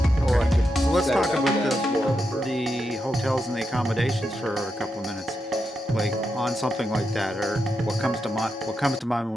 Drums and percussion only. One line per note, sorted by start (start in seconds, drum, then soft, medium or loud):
0.04 kick loud
0.04 closed hi-hat medium
0.04 tambourine medium
0.04 percussion blips medium
0.17 mid tom loud
0.17 tambourine soft
0.17 percussion blips medium
0.28 kick medium
0.28 open hi-hat medium
0.28 tambourine medium
0.28 percussion blips soft
0.42 tambourine soft
0.51 kick loud
0.51 snare loud
0.51 closed hi-hat medium
0.51 tambourine medium
0.51 percussion blips medium
0.65 closed hi-hat soft
0.65 tambourine soft
0.76 open hi-hat medium
0.76 tambourine medium
0.76 percussion blips medium
0.89 tambourine soft
1.00 closed hi-hat medium
1.00 tambourine soft
1.00 percussion blips medium
1.00 percussion blips soft
1.12 tambourine soft
1.23 open hi-hat medium
1.23 tambourine medium
1.23 percussion blips medium
1.36 closed hi-hat soft
1.36 tambourine soft
1.47 snare loud
1.47 clap loud
1.47 closed hi-hat medium
1.47 tambourine medium
1.47 percussion blips medium
1.60 tambourine soft
1.71 snare loud
1.71 closed hi-hat medium
1.71 open hi-hat medium
1.71 tambourine loud
1.71 percussion blips soft
1.84 snare loud
1.84 closed hi-hat medium
1.84 tambourine soft
1.84 percussion blips medium
1.95 tambourine medium
1.95 percussion blips medium
2.08 mid tom medium
2.08 tambourine soft
2.19 tambourine medium
2.19 percussion blips soft
2.31 tambourine soft
2.42 tambourine soft
2.42 percussion blips medium
2.55 tambourine soft
2.66 tambourine medium
2.66 percussion blips medium
2.79 tambourine soft
2.79 percussion blips medium
2.90 tambourine soft
2.90 percussion blips soft
3.02 tambourine soft
3.14 mid tom medium
3.14 tambourine medium
3.14 percussion blips medium
3.27 tambourine soft
3.38 tambourine soft
3.38 percussion blips medium
3.51 tambourine soft
3.61 tambourine medium
3.61 percussion blips medium
3.61 percussion blips soft
3.75 mid tom medium
3.75 tambourine soft
3.85 tambourine medium
3.85 percussion blips medium
3.98 mid tom medium
3.98 tambourine soft
4.09 tambourine medium
4.09 percussion blips medium
4.22 tambourine soft
4.33 tambourine soft
4.33 percussion blips soft
4.46 tambourine soft
4.46 percussion blips medium
4.56 tambourine medium
4.56 percussion blips medium
4.69 tambourine soft
4.81 tambourine medium
4.81 percussion blips medium
4.94 tambourine soft
5.04 tambourine medium
5.04 percussion blips soft
5.18 tambourine soft
5.28 tambourine soft
5.28 percussion blips medium
5.41 tambourine soft
5.52 tambourine medium
5.52 percussion blips medium
5.66 tambourine soft
5.75 tambourine soft
5.75 percussion blips soft
5.89 mid tom medium
5.89 tambourine soft
5.99 tambourine medium
5.99 percussion blips medium
6.13 tambourine soft
6.13 percussion blips medium
6.23 tambourine soft
6.23 percussion blips medium
6.36 tambourine soft
6.47 tambourine medium
6.47 percussion blips soft
6.59 tambourine soft
6.70 tambourine medium
6.70 percussion blips medium
6.84 tambourine soft
6.95 mid tom medium
6.95 tambourine medium
6.95 percussion blips medium
7.08 tambourine soft
7.19 tambourine soft
7.19 percussion blips soft
7.32 tambourine soft
7.42 tambourine medium
7.42 percussion blips medium
7.55 mid tom medium
7.55 tambourine soft
7.66 tambourine soft
7.66 percussion blips medium
7.79 mid tom medium
7.79 tambourine soft
7.79 percussion blips medium
7.90 tambourine medium
7.90 percussion blips soft
8.03 tambourine soft
8.14 tambourine medium
8.14 percussion blips medium
8.27 tambourine soft
8.38 tambourine medium
8.38 percussion blips medium
8.51 tambourine soft
8.61 tambourine soft
8.61 percussion blips medium
8.61 percussion blips soft
8.74 tambourine soft
8.85 tambourine medium
8.85 percussion blips medium